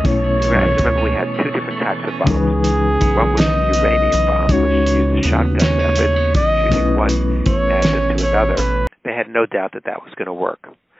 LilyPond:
<<
  \new Staff \with { instrumentName = "Tonewheel organ" } { \time 6/8 \key cis \minor \tempo 4. = 54 <cis'' a'' cis'''>2. | r2. | r2. | r2. | }
  \new Staff \with { instrumentName = "Flugelhorn" } { \time 6/8 \key cis \minor cis''2~ cis''8 r8 | gis'4. dis''4. | cis''4 r8 cis''4 dis''8~ | dis''8 r8 cis''4 cis''8 b'8 | }
  \new Staff \with { instrumentName = "Reed electric piano" } { \time 6/8 \key cis \minor <b, a cis' e' cis''>2. | <cis e gis dis' ais' b'>2. | <cis gis cis' dis' fis'>2. | <b, a cis' dis' e' b'>2. | }
  \new Staff \with { instrumentName = "Clean electric guitar" } { \time 6/8 \key cis \minor <b, e a cis'>16 a16 e16 a16 e16 cis'16 b,16 a16 e16 a16 e16 cis'16 | cis8 e8 b8 dis'8 b8 e8 | cis8 e8 b8 cis'16 dis'16 a16 b16 e8 | b,8 e8 a8 cis'8 a8 e8 | }
  \new Staff \with { instrumentName = "Analog synth bass" } { \clef bass \time 6/8 \key cis \minor b,,4 cis,8 r4. | cis,4 b,,4. b,,8 | cis,4 dis,4. a,,8 | b,,4 a,,4. a,,8 | }
  \new DrumStaff \with { instrumentName = "Drums" } \drummode { \time 6/8 <hh bd>8 hh8 <hh bd>8 r4. | <hh bd>8 hh8 <hh bd>8 <hh sn>8 hh8 hh8 | <hh bd>8 hh8 hh8 <hh sn>8 hh8 <hh bd>8 | <hh bd>8 hh8 <hh bd>8 <hh sn>8 hh8 hh8 | }
>>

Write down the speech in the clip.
You Right. have to remember we had two different types of bombs. One was the uranium bomb, which used a mm-hmm. shotgun method, shooting one mass into another. They had no doubt that that was going to work.